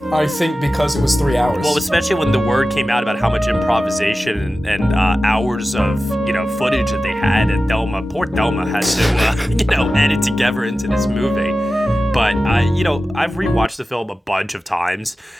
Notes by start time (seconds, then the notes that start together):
Already playing: D#2 F#3 C#4 D#4 A#4
0.02 C5
0.34 A#4
0.65 C2
0.95 A#1 F#3 C#4 D#4 A#4
1.46 F2
1.78 D#2
1.89 D#2 C#5 D#5
2.24 G#1 G#3 C#4 F#4 A#4
2.89 C#5
3.20 A#1 D#5
3.52 D#2 F#3 C#4 D#4 A#4
4.35 C#2
4.50 F1
4.79 A#1 G#3 C4 C#4 A#4
5.63 C#2
5.76 C#2 G#3 A#3 C#4 A#4 C5
6.11 C#5
6.60 D#5
6.74 C2 C#5
7.08 A#4
7.21 F1 G#3 C4 C#4 A#4
7.36 A#1 F#3 C#4 D#4 A#4
8.19 C#2
8.33 C#2 F#3 C#4 D#4 A4
8.42 A#4
8.84 A#1
8.98 A#1
9.29 A#1
9.47 A#1
9.77 D#2 F#3 C#4 D#4 A#4
9.91 G#1 G#3 C#4 F#4 A#4
10.75 C2
10.88 C2 G#3 C#4 F#4 D#5
10.92 C5
11.23 C#5
11.72 D#5
11.86 A#1 C#5
12.18 A#4
12.33 C#2 G#3 C#4 F#4 A#4
12.48 F#1 F#3 D#4 F4 C5
12.57 C#5
13.31 A#1
13.43 A#1 F#3 D#4 F4 C#5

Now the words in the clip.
I think because it was three hours. Well, especially when the word came out about how much improvisation and, and uh, hours of you know footage that they had at Thelma. Poor Thelma had to uh, you know edit together into this movie. But uh, you know, I've rewatched the film a bunch of times,